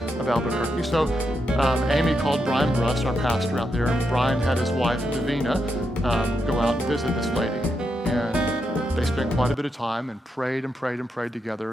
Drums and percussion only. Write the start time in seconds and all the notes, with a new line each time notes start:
0.08 high bongo, high conga, maracas
0.22 high conga, maracas
0.36 high bongo, low bongo, high conga, maracas
0.50 high conga, maracas
0.64 high bongo, high conga, maracas
0.78 high bongo, high conga, maracas
0.92 high bongo, high conga, maracas
1.06 high bongo, high conga, maracas
1.20 high bongo, high conga, maracas
1.34 high bongo, high conga, maracas
1.48 high bongo, low bongo, high conga, maracas
1.62 high conga, maracas
1.76 high bongo, maracas
1.90 high conga, maracas
2.04 high bongo, high conga, maracas
2.18 high conga, maracas
2.32 high bongo, high conga, maracas
2.46 high conga, maracas
2.60 high bongo, low bongo, high conga, maracas
2.74 high conga, maracas
2.88 high bongo, high conga, maracas
3.02 high bongo, high conga, maracas
3.16 high bongo, high conga, maracas
3.30 high bongo, high conga, maracas
3.44 high bongo, high conga, maracas
3.58 low bongo, high conga, maracas
3.72 high conga, maracas
3.86 low bongo, high conga, maracas
4.00 high bongo, high conga, maracas
4.15 high conga, maracas
4.29 high bongo, high conga, maracas
4.43 high conga, maracas
4.56 high bongo, high conga, maracas
4.70 high conga, maracas
4.84 high bongo, low bongo, high conga, maracas
4.99 high conga, maracas
5.12 high bongo, high conga, maracas
5.27 high bongo, high conga, maracas
5.40 high bongo, high conga, maracas
5.55 high bongo, high conga, maracas
5.68 high bongo, high conga, maracas
5.82 high bongo, high conga, maracas
5.96 high bongo, low bongo, high conga, maracas
6.10 high conga, maracas
6.24 high bongo, high conga, maracas
6.38 high conga, maracas
6.52 high bongo, high conga, maracas
6.66 high conga, maracas
6.80 high bongo, high conga, maracas
6.94 high conga, maracas
7.08 high bongo, low bongo, high conga, maracas
7.22 high conga, maracas
7.35 low bongo, high conga, maracas
7.64 low bongo, high conga, maracas
8.06 low bongo, high conga, maracas
8.34 low bongo, high conga, maracas
8.48 high bongo, high conga, maracas
8.62 high conga, maracas
8.75 high bongo, high conga, maracas
8.90 high conga, maracas
9.04 high bongo, high conga, low conga, maracas
9.18 high conga, low conga, maracas
9.31 high bongo, low bongo, high conga, maracas
9.45 high conga, maracas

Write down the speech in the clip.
of Albuquerque. So um, Amy called Brian Bruss, our pastor out there, and Brian had his wife, Davina, um, go out and visit this lady. And they spent quite a bit of time and prayed and prayed and prayed together.